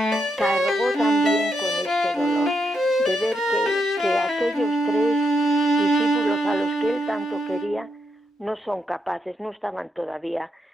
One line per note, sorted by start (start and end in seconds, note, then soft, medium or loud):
0.12 0.38 D5 medium
0.40 0.66 C#5 medium
0.68 0.96 G4 soft
0.97 1.25 D4 medium
1.26 1.55 E5 soft
1.54 1.84 D5 soft
1.88 2.16 F4 soft
2.16 2.46 D4 medium
2.46 2.76 F4 soft
2.77 3.06 C5 soft
3.05 3.37 D5 soft
3.34 3.67 A#4 medium
3.66 3.99 G4 soft
4.00 4.31 F4 soft
4.28 4.61 E4 soft
4.58 7.60 D4 medium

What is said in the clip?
cargó también con este dolor de ver que, que aquellos tres discípulos a los que él tanto quería no son capaces, no estaban todavía